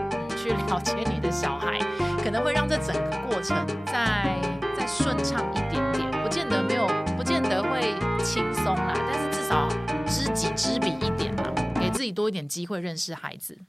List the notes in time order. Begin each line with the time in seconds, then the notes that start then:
Already playing: G1
0.11 A#3 A#4 D5, high conga, low agogo, claves, maracas
0.30 G4, cowbell, high conga, low agogo, maracas
0.48 D2 G3 F4 G4 G5, cowbell, high conga, maracas
0.67 cowbell, high conga, low agogo, maracas
0.86 A#3 A#4 D5, high conga, low agogo, claves
1.05 D2, cowbell, high conga, low timbale, low agogo, maracas
1.24 F3 F4 F5, high conga, maracas
1.43 cowbell, high conga, low agogo, claves, maracas
1.61 G#3 G#4 C5, high conga, low agogo
1.80 G4, cowbell, high conga, low agogo, claves, maracas
1.99 G1 F3 F4 F5, cowbell, maracas
2.18 cowbell, high conga, low agogo, maracas
2.37 B3 B4 D5, high conga, low agogo
2.55 C2, cowbell, high conga, low agogo, claves, maracas
2.74 D#3 D#4 D#5, cowbell, high conga, maracas
2.93 D#3 D#4 D#5, cowbell, low agogo, maracas
3.12 G3 G4 A#4, high conga, low agogo, claves, maracas
3.31 G4, cowbell, high conga, low agogo, maracas
3.49 G2 D#3 D#4 F4 D#5, cowbell, maracas
3.68 cowbell, high conga, low agogo, maracas
3.87 G3 G4 A#4, high conga, low agogo, claves, maracas
4.05 A#1, cowbell, high conga, low timbale, low agogo, maracas
4.24 C#3 C#4 C#5, high conga, maracas
4.43 cowbell, high conga, low agogo, claves, maracas
4.62 F3 F4 G4 G#4, high conga, low agogo
4.80 F4, cowbell, high conga, low agogo, claves, maracas
4.99 D#2 C#3 C#4 D#4 C#5, cowbell, high conga, maracas
5.18 C#4, cowbell, high conga, low agogo, maracas
5.37 F3 G3 G4 A#4, high conga, low agogo, maracas
5.55 G#1 A#3, cowbell, high conga, low timbale, low agogo, claves, maracas
5.74 C3 C4 C#4 C5, cowbell, maracas
5.92 C3 C4 C5, cowbell, high conga, low agogo, maracas
6.12 D#3 D#4 G4, high conga, low agogo, claves
6.31 G4, cowbell, high conga, low agogo, maracas
6.50 G#2 C3 C4 A#4 C5, cowbell, maracas
6.68 C5, cowbell, high conga, low agogo, maracas
6.88 D#3 D#4 G4 G#4, high conga, low agogo, claves, maracas
7.06 F2, cowbell, high conga, low agogo, maracas
7.25 C3 C4 F4 C5, high conga, maracas
7.43 D#4, cowbell, high conga, low agogo, claves, maracas
7.62 D#3 D#4 F4, high conga, low agogo
7.82 G4, cowbell, high conga, low agogo, claves, maracas
8.00 A#1 A#2 A#3 G#4 A#4, cowbell, maracas
8.19 A#4, cowbell, high conga, low agogo, maracas
8.36 D3 D4 F4 A4, high conga, low agogo
8.56 D#2 G#4, cowbell, high conga, low agogo, claves, maracas
8.75 A#2 A#3 F#4 A#4, cowbell, maracas
8.94 A#2 A#3 G4 A#4, cowbell, high conga, low agogo, maracas
9.13 D#3 D4 D#4, high conga, low agogo, claves, maracas
9.32 cowbell, high conga, low agogo, maracas
9.51 A#1 A#2 A#3 A#4, cowbell, high conga, maracas
9.70 cowbell, low agogo, maracas
9.88 D#3 D4 D#4, high conga, low agogo, claves, maracas
10.06 A1, cowbell, high conga, low agogo, maracas
10.25 A2 A3 A4, high conga, maracas
10.44 cowbell, high conga, low agogo, claves, maracas
10.63 C3 C4 E4, high conga, low agogo, maracas
10.82 cowbell, high bongo, high conga, low agogo, claves, maracas
11.01 F1 A2 A3 A4, cowbell, high conga, maracas
11.19 cowbell, high conga, low agogo, maracas
11.32 high conga
11.38 C3 C4 D#4, low bongo, high timbale, low agogo
11.45 low conga
11.57 A#1, cowbell, low bongo, low conga, low timbale, low agogo, claves, maracas
11.70 low conga
11.75 A2 A3 A4, cowbell, low bongo, low timbale, maracas
11.83 low conga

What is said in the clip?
嗯，去了解你的小孩，可能会让这整个过程再再顺畅一点点，不见得没有，不见得会轻松啦，但是至少知己知彼一点啦，给自己多一点机会认识孩子。